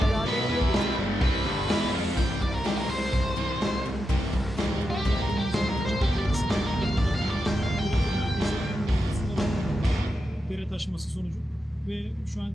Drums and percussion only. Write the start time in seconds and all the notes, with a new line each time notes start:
0.02 kick
0.26 open hi-hat
0.61 kick
0.73 snare, open hi-hat
1.21 kick, open hi-hat
1.69 snare, open hi-hat
2.17 kick, open hi-hat
2.41 kick
2.65 snare, open hi-hat
3.13 kick, open hi-hat
3.61 snare, open hi-hat
4.09 kick, open hi-hat
4.33 kick
4.58 snare, open hi-hat
5.05 kick, open hi-hat
5.53 snare, open hi-hat
6.01 kick, open hi-hat
6.25 kick
6.50 snare, open hi-hat
6.97 kick, open hi-hat
7.45 snare, open hi-hat
7.93 kick, open hi-hat
8.41 snare, open hi-hat
8.89 kick, open hi-hat
9.37 snare, open hi-hat
9.85 kick, crash